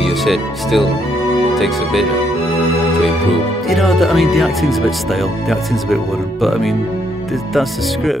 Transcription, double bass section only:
0, 0, Header, 1, 2, 480
1, 0, Start_track
1, 0, Key_signature, 3, "major"
1, 0, Tempo, 430725
1, 1133, Time_signature, 3, 2, 24, 8
1, 1615, Tempo, 443131
1, 4975, Tempo, 465477
1, 7375, Tempo, 448766
1, 8656, End_track
2, 0, Start_track
2, 0, Title_t, "Double bass section"
2, 0, Program_c, 0, 48
2, 0, Note_on_c, 0, 37, 62
2, 118, Note_off_c, 0, 37, 0
2, 172, Note_on_c, 0, 37, 65
2, 597, Note_off_c, 0, 37, 0
2, 660, Note_on_c, 0, 37, 66
2, 1079, Note_off_c, 0, 37, 0
2, 1138, Note_on_c, 0, 38, 65
2, 2549, Note_off_c, 0, 38, 0
2, 2588, Note_on_c, 0, 40, 68
2, 3517, Note_off_c, 0, 40, 0
2, 3539, Note_on_c, 0, 44, 69
2, 4013, Note_off_c, 0, 44, 0
2, 4026, Note_on_c, 0, 42, 67
2, 4489, Note_off_c, 0, 42, 0
2, 4492, Note_on_c, 0, 38, 64
2, 4966, Note_off_c, 0, 38, 0
2, 4978, Note_on_c, 0, 40, 60
2, 5451, Note_on_c, 0, 33, 53
2, 5456, Note_off_c, 0, 40, 0
2, 6686, Note_off_c, 0, 33, 0
2, 6894, Note_on_c, 0, 33, 37
2, 8291, Note_off_c, 0, 33, 0
2, 8337, Note_on_c, 0, 28, 38
2, 8656, Note_off_c, 0, 28, 0
2, 8656, End_track
0, 0, End_of_file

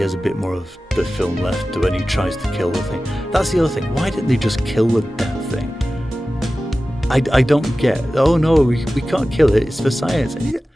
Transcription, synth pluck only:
0, 0, Header, 1, 2, 480
1, 0, Start_track
1, 0, Tempo, 612245
1, 715, Time_signature, 4, 2, 24, 8
1, 8255, End_track
2, 0, Start_track
2, 0, Title_t, "Synth pluck"
2, 0, Program_c, 0, 84
2, 714, Note_on_c, 0, 72, 112
2, 856, Note_off_c, 0, 72, 0
2, 1075, Note_on_c, 0, 75, 76
2, 1146, Note_off_c, 0, 75, 0
2, 1196, Note_on_c, 0, 72, 89
2, 1267, Note_off_c, 0, 72, 0
2, 1557, Note_on_c, 0, 75, 83
2, 1698, Note_off_c, 0, 75, 0
2, 1917, Note_on_c, 0, 77, 85
2, 1987, Note_off_c, 0, 77, 0
2, 2156, Note_on_c, 0, 75, 78
2, 2494, Note_off_c, 0, 75, 0
2, 2635, Note_on_c, 0, 72, 100
2, 2777, Note_off_c, 0, 72, 0
2, 2995, Note_on_c, 0, 75, 74
2, 3066, Note_off_c, 0, 75, 0
2, 3114, Note_on_c, 0, 72, 84
2, 3185, Note_off_c, 0, 72, 0
2, 3474, Note_on_c, 0, 72, 75
2, 3813, Note_off_c, 0, 72, 0
2, 4074, Note_on_c, 0, 77, 85
2, 4413, Note_off_c, 0, 77, 0
2, 8255, End_track
0, 0, End_of_file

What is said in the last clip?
has a bit more of the film left when he tries to kill the thing. That's the other thing. Why didn't they just kill the damn thing? I, I don't get. Oh no, we, we can't kill it. It's for science.